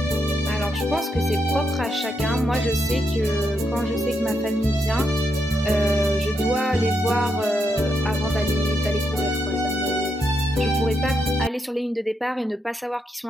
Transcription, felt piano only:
0.00 0.41 D3 medium
0.00 0.10 B3 loud
0.00 0.11 D4 medium
0.00 0.10 G4 medium
0.00 0.81 B4 loud
0.10 0.66 B3 medium
0.10 0.67 D4 medium
0.10 0.66 G4 medium
0.10 0.67 A4 medium
0.80 1.08 B3 medium
0.80 1.08 D4 medium
0.80 1.08 G4 medium
0.80 1.08 B4 medium
1.15 1.43 B3 medium
1.15 1.43 D4 medium
1.15 1.43 G4 medium
1.15 1.43 B4 medium
1.50 2.06 B3 medium
1.50 2.06 D4 medium
1.50 2.06 G4 medium
1.50 2.06 C#5 medium
2.19 3.20 D3 medium
2.19 2.75 A3 medium
2.19 2.76 C#4 medium
2.19 2.76 E4 medium
2.19 2.76 A4 loud
2.89 3.45 A3 medium
2.89 3.45 C#4 medium
2.89 3.46 E4 medium
2.89 3.46 F#4 medium
3.59 3.87 A3 medium
3.59 3.87 C#4 medium
3.59 3.87 E4 medium
3.59 3.88 A4 medium
3.94 4.22 A3 medium
3.94 4.22 C#4 medium
3.94 4.22 E4 medium
3.94 4.22 G4 medium
4.29 4.85 A3 medium
4.29 4.85 C#4 medium
4.29 4.85 E4 medium
4.29 4.85 A4 medium
4.99 5.99 D3 medium
4.99 5.55 A3 medium
4.99 5.55 D4 medium
4.99 5.55 F#4 medium
4.99 5.55 A4 loud
5.68 6.24 A3 medium
5.68 6.24 D4 medium
5.68 6.25 F#4 medium
5.68 6.25 A4 medium
6.38 6.66 A3 medium
6.38 6.66 D4 medium
6.38 6.66 F#4 medium
6.38 6.66 A4 medium
6.73 7.01 A3 medium
6.73 7.01 D4 medium
6.73 7.01 F#4 medium
6.73 7.01 A4 medium
7.08 7.64 A3 medium
7.08 7.64 D4 medium
7.08 7.64 F#4 medium
7.08 7.64 A4 medium
7.78 8.79 D3 medium
7.78 8.34 B3 medium
7.78 8.34 D4 medium
7.78 8.34 F#4 medium
7.78 8.34 A4 loud
8.47 9.03 B3 medium
8.47 9.03 D4 medium
8.47 9.03 F#4 medium
8.47 9.03 B4 medium
9.17 9.45 B3 medium
9.17 9.45 D4 medium
9.17 9.45 F#4 medium
9.17 9.45 A4 medium
9.51 9.80 B3 medium
9.51 9.80 D4 medium
9.51 9.80 F#4 medium
9.51 9.80 A4 medium
9.86 10.42 B3 medium
9.86 10.43 D4 medium
9.86 10.43 F#4 medium
9.86 10.43 A4 medium
10.56 11.47 D3 medium
10.56 11.12 B3 loud
10.56 11.12 D4 medium
10.56 11.12 G4 medium
10.56 11.12 B4 loud
11.26 11.47 B3 medium
11.26 11.47 D4 medium
11.26 11.47 G4 medium
11.26 11.47 B4 medium

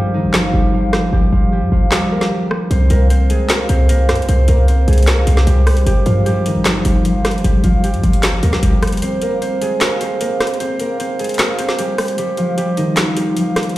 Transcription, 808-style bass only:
0.00 0.25 G2 loud
0.24 0.52 G#1 loud
0.54 1.10 G1 loud
1.13 1.32 G1 loud
1.32 1.64 G1 loud
1.62 1.72 G2 loud
1.72 1.91 G1 loud
2.71 2.90 C2 loud
2.90 3.38 C2 loud
3.69 4.10 C2 loud
4.09 4.20 G2 loud
4.19 4.28 C2 loud
4.29 4.48 C2 loud
4.48 4.86 C2 loud
4.88 5.26 C2 loud
5.27 5.46 C2 loud
5.47 5.85 C2 loud
5.87 6.05 G1 loud
6.06 6.57 G2 loud
6.56 6.84 G#1 loud
6.85 7.42 G1 loud
7.44 7.63 G1 loud
7.64 7.95 G1 loud
7.94 8.03 G2 loud
8.04 8.41 G1 loud
8.43 8.62 D2 loud
8.63 8.94 G1 loud
8.92 9.02 F1 loud

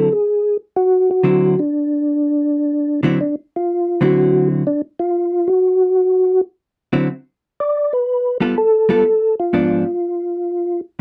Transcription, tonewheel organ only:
0.00 0.13 A4 loud
0.12 0.57 G#4 medium
0.76 1.10 F#4 loud
1.11 1.60 F#4 medium
1.59 3.01 D4 medium
3.21 3.35 D4 medium
3.56 4.05 F4 medium
4.04 4.48 F#4 medium
4.67 4.82 D4 medium
4.99 5.49 F4 loud
5.48 6.41 F#4 loud
7.60 7.94 D5 medium
7.93 8.38 B4 medium
8.58 8.90 A4 loud
8.91 9.35 A4 medium
9.40 10.81 F4 medium

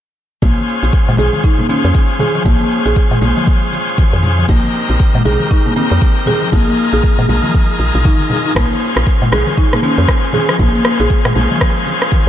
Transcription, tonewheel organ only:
0.42 1.16 C#4 medium
0.42 1.16 F4 medium
0.42 1.16 G#4 medium
0.42 1.16 C5 medium
1.19 1.67 C#4 medium
1.19 1.67 F4 medium
1.19 1.67 G#4 medium
1.19 1.67 C5 medium
1.69 2.43 C#4 medium
1.69 2.43 F4 medium
1.69 2.43 G#4 medium
1.69 2.43 C5 medium
2.45 3.19 C#4 medium
2.45 3.19 F4 medium
2.45 3.19 G#4 medium
2.45 3.19 C5 medium
3.21 4.46 C#4 medium
3.21 4.46 F4 medium
3.21 4.46 G#4 medium
3.21 4.46 C5 medium
4.49 5.23 C4 medium
4.49 5.23 D#4 medium
4.49 5.23 G4 medium
4.49 5.23 A#4 medium
5.25 5.74 C4 medium
5.25 5.74 D#4 medium
5.25 5.74 G4 medium
5.25 5.74 A#4 medium
5.76 6.50 C4 medium
5.76 6.50 D#4 medium
5.76 6.50 G4 medium
5.76 6.50 A#4 medium
6.53 7.27 D#4 medium
6.53 7.27 F4 medium
6.53 7.26 G#4 medium
6.53 7.26 A#4 medium
7.29 8.54 D#4 medium
7.29 8.54 F4 medium
7.29 8.54 G#4 medium
7.29 8.54 A#4 medium
8.56 9.30 C#4 medium
8.56 9.30 F4 medium
8.56 9.30 G#4 medium
8.56 9.30 C5 medium
9.32 9.81 C#4 medium
9.32 9.81 F4 medium
9.32 9.81 G#4 medium
9.32 9.81 C5 medium
9.83 10.57 C#4 medium
9.83 10.57 F4 medium
9.83 10.57 G#4 medium
9.83 10.57 C5 medium
10.59 11.33 C#4 medium
10.59 11.33 F4 medium
10.59 11.33 G#4 medium
10.59 11.33 C5 medium
11.35 12.29 C#4 medium
11.35 12.29 F4 medium
11.35 12.29 G#4 medium
11.35 12.29 C5 loud

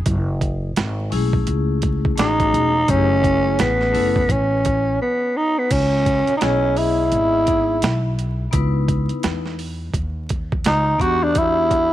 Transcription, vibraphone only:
1.10 1.19 G#3 medium
1.10 2.12 C#4 medium
1.10 2.12 E4 medium
1.10 2.13 G#4 medium
1.16 2.15 A3 medium
2.16 2.69 A3 medium
2.16 2.70 C#4 medium
2.16 2.71 F#4 medium
2.16 2.71 G#4 medium
2.86 3.88 A3 medium
2.86 3.88 C#4 medium
2.86 3.89 E4 medium
2.86 2.97 G4 medium
2.96 3.93 G#4 medium
3.92 4.20 A3 medium
3.92 4.21 C#4 medium
3.92 4.22 E4 medium
3.92 4.22 A4 medium
6.39 7.41 B3 medium
6.39 7.42 E4 medium
6.39 7.43 G#4 medium
6.39 7.41 D#5 medium
7.45 7.73 B3 medium
7.45 7.74 D#4 medium
7.45 7.75 E4 medium
7.45 7.75 G#4 medium
8.51 9.53 B3 medium
8.51 9.53 D#4 medium
8.51 9.54 E4 medium
8.51 9.54 B4 medium
10.98 11.92 B3 medium
10.98 11.92 D4 medium
10.98 11.92 F#4 medium
10.98 11.92 G4 medium

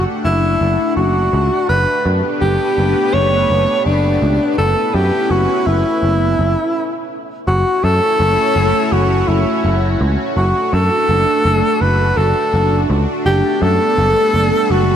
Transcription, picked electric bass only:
0.25 0.55 F#1 medium
0.61 0.76 F#1 medium
0.97 1.27 F#1 medium
1.33 1.48 C#2 loud
1.69 1.84 F#1 medium
2.06 2.21 F#2 medium
2.42 2.57 F#1 medium
2.78 2.93 F#1 medium
3.14 3.44 F#1 medium
3.50 3.65 F#1 medium
3.86 4.16 F#1 medium
4.22 4.37 C#2 loud
4.58 4.73 F#1 loud
4.94 5.10 F#2 medium
5.31 5.46 F#1 medium
5.67 5.82 F#1 medium
6.03 6.33 F#1 medium
6.39 6.54 F#1 medium
7.48 7.63 F#1 medium
7.84 7.99 F#2 medium
8.20 8.35 F#1 medium
8.56 8.71 F#1 medium
8.92 9.22 F#1 medium
9.28 9.43 F#1 medium
9.64 9.95 F#1 medium
10.01 10.16 C#2 loud
10.37 10.52 F#1 loud
10.73 10.88 F#2 medium
11.09 11.24 F#1 medium
11.45 11.60 F#1 medium
11.81 12.11 F#1 medium
12.17 12.32 F#1 medium
12.54 12.84 F#1 medium
12.90 13.05 C#2 loud
13.26 13.41 F#1 loud
13.62 13.77 F#2 medium
13.98 14.13 F#1 medium
14.34 14.49 F#1 medium
14.70 14.95 F#1 medium

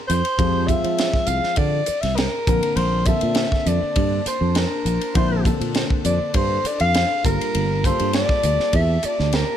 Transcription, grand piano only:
0.39 0.66 F3 medium
0.39 0.66 G#3 medium
0.39 0.66 C4 medium
0.39 0.66 G4 medium
0.69 1.77 F3 medium
0.69 1.77 G#3 medium
0.69 1.77 C4 medium
0.69 1.78 F4 medium
2.47 3.02 D3 medium
2.47 3.02 A#3 medium
2.47 3.02 C4 medium
2.47 3.02 A#4 medium
3.08 4.16 D3 medium
3.08 4.16 A#3 medium
3.08 4.16 C4 medium
3.08 4.16 A4 medium
5.15 5.42 D3 medium
5.15 5.42 A#3 medium
5.15 5.43 C4 medium
5.15 5.43 E4 medium
5.45 6.54 D3 medium
5.45 6.54 A#3 medium
5.45 6.54 C4 medium
5.45 6.55 A4 medium
7.24 7.78 G3 medium
7.24 7.79 A#3 medium
7.24 7.79 F4 medium
7.24 7.79 A#4 medium
7.85 8.93 G3 medium
7.85 8.94 A#3 medium
7.85 8.94 F4 medium
7.85 8.94 A4 medium

